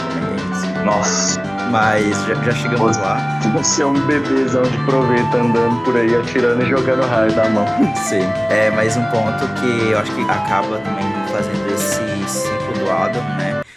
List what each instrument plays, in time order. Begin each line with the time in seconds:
Already playing: fingered electric bass E2, nylon-string guitar E3, cavaquinho E5
0.00 nylon-string guitar C4 G4 A#4, cavaquinho A#4 C5
0.10 cross-stick, closed hi-hat
0.20 fingered electric bass G2, nylon-string guitar C4 D4 A4, cavaquinho A#4 C5 E5, kick, closed hi-hat
0.37 fingered electric bass F#2, nylon-string guitar F#3, cavaquinho D4 C5 D5 F#5, kick, cross-stick, closed hi-hat
0.52 cavaquinho C5 D5 F#5
0.63 flute E5, muted cavaquinho stroke, cross-stick, closed hi-hat
0.73 fingered electric bass F#2, nylon-string guitar C4 D4 A4, cavaquinho C5 D5 F#5, kick
0.91 fingered electric bass F#2, nylon-string guitar F#3, kick, cross-stick, closed hi-hat
1.04 nylon-string guitar C4 D4 A4, cavaquinho C5 D5 F#5, cross-stick
1.17 closed hi-hat
1.28 nylon-string guitar F3 B3 D4, cavaquinho C5 D5 F#5, kick, cross-stick
1.43 nylon-string guitar G2, fingered electric bass G2, cavaquinho D4 G4 B4 F5, flute G5, kick, closed hi-hat
1.58 cavaquinho G4 B4 F5, cross-stick
1.69 nylon-string guitar F3 B3 D4, muted cavaquinho stroke, closed hi-hat
1.80 fingered electric bass G2, cavaquinho G4 B4 F5, kick, cross-stick, closed hi-hat
1.97 fingered electric bass G2, nylon-string guitar D3, cavaquinho D4 G4 B4 F5, kick, closed hi-hat
2.11 nylon-string guitar F3 B3 D4, cavaquinho G4 B4 F5, cross-stick
2.23 closed hi-hat
2.33 fingered electric bass D2, nylon-string guitar F3 B3 D4, cavaquinho G4 B4 F5, kick, closed hi-hat
2.50 nylon-string guitar G2 F3 B3 D4, cavaquinho D4 G4 B4 F5, kick, cross-stick, closed hi-hat
2.64 cavaquinho G4 B4 F5
2.75 flute G5, muted cavaquinho stroke, cross-stick, closed hi-hat
2.86 fingered electric bass G2, nylon-string guitar F3 B3 D4, cavaquinho G4 B4 F5, kick, closed hi-hat
3.04 fingered electric bass D2, nylon-string guitar D3, kick, cross-stick, closed hi-hat
3.17 nylon-string guitar F3 B3 D4, cavaquinho G4 B4 F5, cross-stick
3.29 closed hi-hat
3.41 nylon-string guitar G3 B3 E4, cavaquinho G4 B4 F5, kick, cross-stick
3.56 fingered electric bass C2, nylon-string guitar C3, cavaquinho E4 B4 C5 E5, flute B5, kick, closed hi-hat
3.70 cavaquinho B4 C5 E5, cross-stick, closed hi-hat
3.82 muted cavaquinho stroke, closed hi-hat
3.93 fingered electric bass C2, nylon-string guitar G3 B3 E4, cavaquinho B4 C5 E5, kick, cross-stick, closed hi-hat
4.10 fingered electric bass C2, nylon-string guitar G2, cavaquinho E4 B4 C5 E5, kick, closed hi-hat
4.23 nylon-string guitar G3 B3 E4, cavaquinho B4 C5 E5, cross-stick
4.36 cross-stick, closed hi-hat
4.46 fingered electric bass A1, nylon-string guitar C4 F4 A4, cavaquinho B4 C5 E5, kick, closed hi-hat
4.63 fingered electric bass D2, nylon-string guitar D3, cavaquinho F4 A4 C5 D5, kick, cross-stick, closed hi-hat
4.78 cavaquinho A4 C5 D5
4.89 flute A5, muted cavaquinho stroke, cross-stick, closed hi-hat
4.99 fingered electric bass D2, nylon-string guitar C4 F4 A4, cavaquinho C5 D5, kick
5.03 cavaquinho A4
5.17 fingered electric bass D2, nylon-string guitar A2, kick, cross-stick, closed hi-hat
5.31 nylon-string guitar C4 F4 A4, cavaquinho A4 C5 D5, cross-stick
5.43 closed hi-hat
5.54 nylon-string guitar B3 D4 G#4, cavaquinho A4 C5 D5, kick, cross-stick
5.70 fingered electric bass E2, nylon-string guitar E3, cavaquinho D4 G#4 B4 E5, flute B5, kick, closed hi-hat
5.84 cavaquinho G#4 B4 E5, cross-stick
5.96 nylon-string guitar B3 D4 G#4, muted cavaquinho stroke, closed hi-hat
6.06 fingered electric bass E2, cavaquinho B4 E5, kick, cross-stick, closed hi-hat
6.10 cavaquinho G#4
6.23 fingered electric bass E2, nylon-string guitar B2, cavaquinho D4 G#4 B4 E5, kick, closed hi-hat
6.36 nylon-string guitar B3 D4 G#4, cavaquinho G#4 B4 E5, cross-stick
6.49 closed hi-hat
6.59 fingered electric bass B1, nylon-string guitar E3 C4 E4, cavaquinho G#4 B4 E5, kick, closed hi-hat
6.76 fingered electric bass A1, nylon-string guitar A2, cavaquinho E4 A4 C5 E5, kick, cross-stick, closed hi-hat
6.91 cavaquinho A4 C5 E5
7.02 muted cavaquinho stroke, cross-stick, closed hi-hat
7.11 fingered electric bass A1, nylon-string guitar E3 C4 E4, cavaquinho E5, kick, closed hi-hat
7.15 cavaquinho A4 C5
7.29 fingered electric bass E2, nylon-string guitar E3, flute E5, kick, cross-stick, closed hi-hat
7.43 nylon-string guitar E3 C4 E4, cavaquinho A4 C5 E5, cross-stick
7.55 flute F5, closed hi-hat
7.66 nylon-string guitar F3 C4 D4, cavaquinho A4 C5 E5, kick, cross-stick
7.81 fingered electric bass A1, nylon-string guitar A2, cavaquinho F4 A4 C5 D5, flute G5, kick, closed hi-hat
7.96 cavaquinho A4 C5 D5, cross-stick, closed hi-hat
8.06 nylon-string guitar F3 C4 D4, flute E5, muted cavaquinho stroke, closed hi-hat
8.18 fingered electric bass A1, cavaquinho A4 C5 D5, kick, cross-stick, closed hi-hat
8.35 fingered electric bass A1, nylon-string guitar A2, cavaquinho F4 A4 C5 D5, kick, closed hi-hat
8.49 nylon-string guitar F3 C4 D4, cavaquinho A4 C5 D5, cross-stick
8.61 cross-stick, closed hi-hat
8.71 fingered electric bass F#1, nylon-string guitar F3 B3 D4, cavaquinho C5 D5, kick, closed hi-hat
8.75 cavaquinho A4
8.87 fingered electric bass G1, nylon-string guitar G2, cavaquinho D4 G4 B4 F5, flute F5, kick, cross-stick, closed hi-hat
9.02 cavaquinho G4 B4 F5
9.14 muted cavaquinho stroke, cross-stick, closed hi-hat
9.24 fingered electric bass G1, nylon-string guitar F3 B3 D4, cavaquinho G4 B4 F5, kick
9.41 fingered electric bass G2, nylon-string guitar D3, kick, cross-stick, closed hi-hat
9.55 nylon-string guitar F3 B3 D4, cavaquinho G4 B4 F5, cross-stick
9.67 closed hi-hat
9.78 nylon-string guitar G3 A3 E4, cavaquinho G4 B4 F5, kick, cross-stick
9.94 fingered electric bass C2, nylon-string guitar C3, cavaquinho E4 A4 C5 E5, kick, closed hi-hat
10.08 cavaquinho A4 C5 E5, cross-stick
10.19 nylon-string guitar G3 A3 E4, flute B5, muted cavaquinho stroke, closed hi-hat
10.30 fingered electric bass C2, cavaquinho A4 C5 E5, flute G#5, kick, cross-stick, closed hi-hat
10.46 fingered electric bass C2, nylon-string guitar G2, cavaquinho E4 A4 C5 E5, flute A5, kick, closed hi-hat
10.61 nylon-string guitar G3 A3 E4, cavaquinho A4 C5 E5, flute C5, cross-stick
10.73 flute E5, closed hi-hat
10.83 fingered electric bass G2, nylon-string guitar G3 A3 E4, cavaquinho A4 C5 E5, flute G5, kick, closed hi-hat
11.00 nylon-string guitar C3 G3 A3 E4, cavaquinho E4 A4 C5 E5, flute A5, kick, cross-stick, closed hi-hat
11.14 cavaquinho A4 C5 E5, flute G#5
11.26 flute C5, muted cavaquinho stroke, cross-stick, closed hi-hat
11.36 fingered electric bass C2, nylon-string guitar G3 A3 E4, cavaquinho A4 C5 E5, kick, closed hi-hat
11.53 nylon-string guitar G2, fingered electric bass G2, kick, cross-stick, closed hi-hat
11.67 nylon-string guitar G3 A3 E4, cavaquinho A4 C5 E5, cross-stick
11.80 flute D5, snare
11.91 nylon-string guitar G3 D4 E4, cavaquinho A4 C5 E5, floor tom
12.07 fingered electric bass C2, nylon-string guitar C3, cavaquinho E4 G4 C5 D5, flute D5, kick, crash
12.21 cavaquinho G4 C5 D5, cross-stick, closed hi-hat
12.32 nylon-string guitar G3 D4 E4, flute C5, muted cavaquinho stroke, closed hi-hat
12.43 fingered electric bass C2, cavaquinho G4 C5 D5, kick, cross-stick
12.60 fingered electric bass C2, nylon-string guitar G3, cavaquinho E4 G4 C5 D5, kick, closed hi-hat
12.74 nylon-string guitar G3 D4 E4, cavaquinho G4 C5 D5, cross-stick, closed hi-hat
12.85 flute E5, cross-stick, closed hi-hat
12.96 fingered electric bass G2, nylon-string guitar A3 C4 F#4, cavaquinho C5 D5, kick
13.00 cavaquinho G4
13.13 fingered electric bass D2, nylon-string guitar D3, cavaquinho D4 C5 D5 F#5, flute F#5, kick, cross-stick, closed hi-hat
13.28 cavaquinho C5 D5 F#5
13.38 flute D5, muted cavaquinho stroke, cross-stick, closed hi-hat
13.49 fingered electric bass D2, nylon-string guitar A3 C4 F#4, cavaquinho C5 D5 F#5, kick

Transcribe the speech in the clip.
Também tem isso. Nossa, Mas já, já chegamos lá. você é um bebezão de proveta andando por aí, atirando e jogando raio da mão. Sim. É, mais um ponto que eu acho que acaba também fazendo esse ciclo do Adam, né?